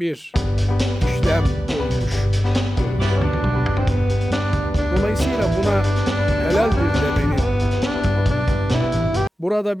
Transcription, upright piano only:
0.34 0.57 B3 medium
0.34 0.57 D4 medium
0.34 0.58 G4 medium
0.34 0.58 B4 medium
0.68 0.91 B3 medium
0.68 0.91 D4 medium
0.68 0.92 G4 medium
0.68 0.92 B4 medium
1.02 1.24 B3 medium
1.02 1.24 D4 medium
1.02 1.25 G4 medium
1.02 1.25 B4 medium
1.35 1.65 B3 medium
1.35 1.65 D4 medium
1.35 1.66 G4 medium
1.35 1.66 B4 medium
1.78 2.01 B3 medium
1.78 2.01 D4 medium
1.78 2.02 G4 medium
1.78 2.02 B4 medium
2.11 2.34 B3 medium
2.11 2.34 D4 medium
2.11 2.35 G4 medium
2.11 2.35 D5 medium
2.44 2.67 B3 medium
2.44 2.67 D4 medium
2.44 2.67 G4 medium
2.44 2.68 B4 medium
2.76 2.99 B3 medium
2.76 3.00 D4 medium
2.76 3.00 G4 medium
2.76 3.00 B4 medium
3.09 3.40 B3 medium
3.09 3.40 D4 medium
3.09 3.41 G4 medium
3.09 3.41 B4 medium
3.53 3.76 B3 medium
3.53 3.77 D4 medium
3.53 3.77 G4 medium
3.53 3.77 B4 medium
3.87 4.02 B3 medium
3.87 4.02 D4 medium
3.87 4.03 G4 medium
3.87 4.03 B4 medium
4.08 4.32 B3 medium
4.08 4.32 D4 medium
4.08 4.32 G4 medium
4.08 4.33 B4 medium
4.41 4.57 B3 medium
4.41 4.57 D4 medium
4.41 4.57 G4 medium
4.41 4.58 B4 medium
4.63 4.86 B3 medium
4.63 4.87 D4 medium
4.63 4.87 G4 medium
4.63 4.87 B4 medium
4.96 5.19 B3 medium
4.96 5.20 D4 medium
4.96 5.20 G4 medium
4.96 5.20 B4 medium
5.29 5.52 B3 medium
5.29 5.53 D4 medium
5.29 5.53 G4 medium
5.29 5.53 B4 medium
5.63 5.78 B3 medium
5.63 5.78 D4 medium
5.63 5.79 G4 medium
5.63 5.79 B4 medium
5.84 6.07 B3 medium
5.84 6.08 D4 medium
5.84 6.08 G4 medium
5.84 6.08 B4 medium
6.17 6.33 B3 medium
6.17 6.33 D4 medium
6.17 6.33 G4 medium
6.17 6.33 B4 medium
6.38 6.62 B3 medium
6.38 6.62 D4 medium
6.38 6.63 G4 medium
6.38 6.63 B4 medium
6.72 6.95 B3 medium
6.72 6.95 D4 medium
6.72 6.96 G4 medium
6.72 6.96 B4 medium
7.05 7.28 B3 medium
7.05 7.29 D4 medium
7.05 7.29 G4 medium
7.05 7.29 B4 medium
7.38 7.54 B3 medium
7.38 7.54 E4 medium
7.38 7.54 G4 medium
7.38 7.54 B4 medium
7.61 7.84 B3 medium
7.61 7.84 E4 medium
7.61 7.84 G4 medium
7.61 7.85 B4 medium
7.93 8.09 B3 medium
7.93 8.09 E4 medium
7.93 8.09 G4 medium
7.93 8.09 B4 medium
8.15 8.38 B3 medium
8.15 8.38 E4 medium
8.15 8.39 G4 medium
8.15 8.39 B4 medium
8.47 8.71 B3 medium
8.47 8.71 E4 medium
8.47 8.72 G4 medium
8.47 8.72 B4 medium
8.80 9.04 B3 medium
8.80 9.04 E4 medium
8.80 9.04 G4 medium
8.80 9.04 B4 medium
9.13 9.27 B3 medium
9.13 9.27 E4 medium
9.13 9.27 G4 medium
9.13 9.27 B4 medium

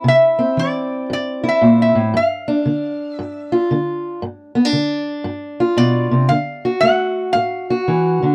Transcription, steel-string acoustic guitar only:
0.00 1.42 E4 medium
0.04 0.53 C3 medium
0.39 2.11 C4 medium
0.57 1.06 E3 medium
1.10 1.58 G2 medium
1.44 2.14 E4 medium
1.61 1.95 A#2 medium
1.95 2.13 A2 medium
2.14 2.62 G2 medium
2.48 4.55 D4 medium
2.66 3.14 D3 medium
3.19 3.67 G2 medium
3.52 4.20 F4 medium
3.71 4.19 D3 medium
4.22 4.71 G2 medium
4.55 4.65 B3 medium
4.65 6.30 D4 medium
4.73 5.22 D3 medium
5.24 5.74 G2 medium
5.60 6.28 F4 medium
5.77 6.11 B2 medium
6.11 6.30 C3 medium
6.30 6.79 D3 medium
6.65 7.69 F#4 medium
6.83 7.31 A3 medium
7.35 7.84 A2 medium
7.70 8.34 F#4 medium
7.88 8.21 E3 medium
8.23 8.34 D3 medium

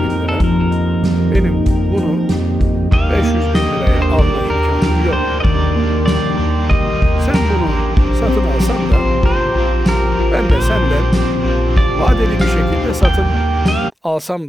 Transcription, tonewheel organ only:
0.00 2.88 F3 medium
0.00 2.88 A#3 medium
0.00 2.88 C4 medium
0.00 2.88 D#4 medium
0.00 2.88 G4 medium
2.93 7.94 G4 medium
2.93 7.94 A#4 medium
2.93 7.94 G5 medium
2.93 5.43 D6 medium
5.46 7.96 C6 medium
7.97 12.99 G4 medium
7.97 12.99 C5 medium
7.97 10.47 A#5 medium
7.97 13.90 D6 medium
10.50 13.00 A5 medium
13.03 13.90 A#3 medium
13.03 13.90 G4 medium
13.03 13.90 G5 medium

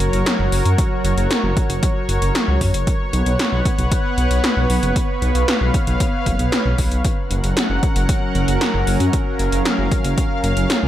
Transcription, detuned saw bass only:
0.00 0.09 F#1 medium
0.13 0.22 F#1 medium
0.39 0.48 F#1 medium
0.52 0.61 F#1 medium
0.65 0.75 F#2 medium
1.04 1.14 F#1 medium
1.17 1.27 F#1 medium
1.44 1.53 F#1 medium
1.70 1.79 F#1 medium
2.09 2.18 F#1 loud
2.22 2.31 F#1 medium
2.48 2.57 C#2 medium
2.61 2.70 F#2 medium
2.74 2.83 F#1 medium
3.13 3.22 B1 medium
3.26 3.36 B1 medium
3.52 3.62 B1 medium
3.79 3.88 B1 medium
4.18 4.27 B1 loud
4.31 4.40 B1 medium
4.57 4.66 B1 medium
4.70 4.79 B1 medium
4.83 4.92 F#1 medium
5.22 5.31 B1 medium
5.35 5.44 B1 medium
5.61 5.70 B1 medium
5.87 5.96 B1 medium
6.26 6.36 F#1 medium
6.39 6.49 B1 medium
6.65 6.75 B1 medium
6.79 6.88 B1 medium
6.91 7.01 B1 medium
7.31 7.40 F#1 medium
7.44 7.53 F#1 medium
7.70 7.79 F#1 medium
7.96 8.05 F#1 medium
8.35 8.44 F#1 loud
8.48 8.57 F#1 medium
8.74 8.83 F#1 medium
8.87 8.96 F#1 medium
9.00 9.09 F#2 medium
9.39 9.49 F#1 loud
9.52 9.62 F#1 medium
9.79 9.88 F#1 medium
10.05 10.14 F#1 medium
10.44 10.53 F#1 loud
10.57 10.66 F#1 medium
10.83 10.88 C#2 medium

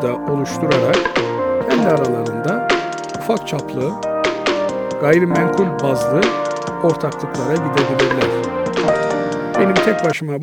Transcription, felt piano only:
0.00 1.76 D3 medium
0.00 1.78 A#3 medium
0.00 1.79 F4 medium
0.00 1.81 A#4 medium
1.77 5.29 D#3 medium
1.77 5.30 A#3 medium
1.84 5.32 G4 medium
1.84 5.34 A#4 medium
5.30 8.82 D3 medium
5.30 8.83 A#3 medium
5.37 8.85 F4 medium
5.37 8.87 A#4 medium
8.83 10.13 D#3 medium
8.83 10.13 A#3 medium
8.90 10.13 G4 medium
8.90 10.13 A#4 medium

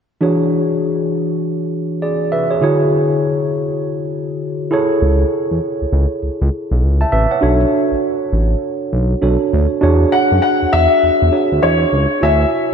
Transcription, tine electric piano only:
0.21 2.57 E3 medium
0.21 2.58 D4 medium
0.21 2.58 F#4 medium
0.21 1.99 G#4 medium
0.21 1.99 C#5 medium
2.02 2.31 G#4 medium
2.02 2.31 D5 medium
2.32 2.50 B4 medium
2.32 2.50 E5 medium
2.51 2.62 G#4 medium
2.51 2.62 C#5 medium
2.61 4.68 D3 medium
2.61 4.68 E4 medium
2.61 4.68 F#4 medium
2.61 4.68 G#4 medium
2.61 4.69 C#5 medium
4.71 7.08 E4 medium
4.71 7.08 G#4 medium
4.71 7.08 A4 medium
4.71 6.79 C#5 medium
7.01 7.11 E5 medium
7.01 7.12 A5 medium
7.12 7.30 B4 medium
7.12 7.30 E5 medium
7.31 7.42 C#5 medium
7.31 7.60 F#5 medium
7.41 9.18 D4 medium
7.41 9.18 F#4 medium
7.41 9.19 A4 medium
7.41 9.19 C#5 medium
9.21 9.80 D4 medium
9.21 9.80 F#4 soft
9.21 9.82 A4 medium
9.21 9.82 C#5 medium
9.81 11.29 D4 medium
9.81 11.29 F#4 medium
9.81 11.29 G#4 medium
9.81 11.30 C#5 medium
11.32 12.22 D4 medium
11.32 12.21 F#4 soft
11.32 12.22 G#4 soft
11.32 12.22 C#5 medium
12.21 12.73 E4 medium
12.21 12.73 F#4 medium
12.21 12.73 C#5 medium
12.21 12.73 G#5 medium

